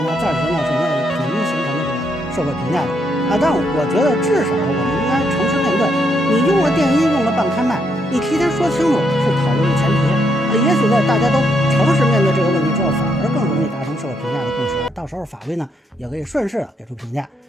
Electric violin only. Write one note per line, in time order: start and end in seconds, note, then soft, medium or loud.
0.08 0.59 E5 medium
0.58 1.11 D#5 medium
1.10 1.17 C#5 medium
1.15 1.26 D#5 medium
1.24 2.12 C#5 medium
2.65 3.66 B4 medium
3.65 4.59 A4 medium
4.57 4.67 D#5 medium
4.65 6.67 C#5 loud
6.65 7.40 E5 medium
8.16 8.65 G#4 medium
8.63 9.65 B4 medium
9.64 10.13 C#5 medium
10.13 13.16 C#5 loud
14.22 14.88 B4 medium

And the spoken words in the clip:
那暂时呢是没有统一形成的这种社会评价的啊。但我觉得至少我们应该诚实面对。你用了电音，用了半开麦，你提前说清楚是讨论的前提啊。也许在大家都诚实面对这个问题之后，反而更容易达成社会评价的共识。到时候法律呢也可以顺势的给出评价。